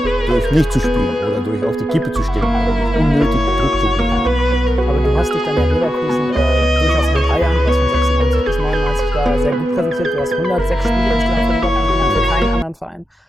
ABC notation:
X:1
M:4/4
L:1/16
Q:1/4=114
K:Elyd
V:1 name="Synth arpeggio sound"
B z e =g' g' b g' b B e' B z B z e g' | c' f c' f A a A z A z c e' c' f c' f | B b B z B z d f' d' g B f' g B g z | B z c e' c' g c' g B b B z B z c e' |
=g' b g' b B e' B z B z e g' g' b g' b | A a A z A z c e' c' f c' f A a A z |]
V:2 name="Viola"
B3 A G8 z4 | E8 c8 | B3 A G8 F4 | d6 c2 B2 c4 A2 |
G12 z4 | E8 c8 |]
V:3 name="Felt piano"
G2 B2 z2 B,2 B,2 B,2 G2 B2 | z2 A,2 A,2 A,2 E2 F2 z2 A,2 | B,2 B,2 F2 G2 z2 B,2 B,2 B,2 | B,2 B,2 E2 G2 z2 B,2 B,2 B,2 |
G2 B2 z2 B,2 B,2 B,2 G2 B2 | z2 A,2 A,2 A,2 E2 F2 z2 A,2 |]
V:4 name="Sub bass" clef=bass
E,,,8 z8 | F,,,8 F,,,4 F,,,4 | B,,,8 z2 D,,2 z4 | C,,8 C,,4 C,,4 |
E,,,8 z8 | F,,,8 F,,,4 F,,,4 |]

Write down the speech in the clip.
durch nicht zu spielen oder durch auf die Kippe zu stehen oder mich unnötig Druck zu besorgen. Aber du hast dich dann ja in Leverkusen äh, durchaus in den drei Jahren, du warst von 96 bis 99 da sehr gut präsentiert. Du hast 106 Spiele insgesamt für Leverkusen gemacht, mhm. für keinen anderen Verein.